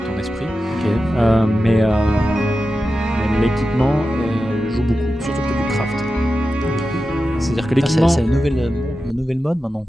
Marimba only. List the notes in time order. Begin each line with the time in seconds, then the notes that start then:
0.00 F#4
0.24 C#4
0.48 E4
0.72 B3
1.20 G#4
1.43 C#4
1.67 G#4
2.14 B3
2.38 G#4
2.85 C#4
3.33 G#4
3.57 C#4
3.79 E4
4.03 B3
4.51 G#4
4.74 C#4
4.98 G#4
5.45 B3
5.68 G#4
6.15 B3
6.61 G#4
6.85 C#4
7.08 E4
7.32 B3
7.79 G#4
8.03 C#4
8.28 G#4
8.51 C#4
8.75 G#4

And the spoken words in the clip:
ton esprit. Euh, mais, euh, mais l'équipement euh, joue beaucoup, surtout que tu as du craft dans le jeu. C'est-à-dire que Ah, c'est l'équipement. c'est la nouvelle, la nouvelle mode maintenant.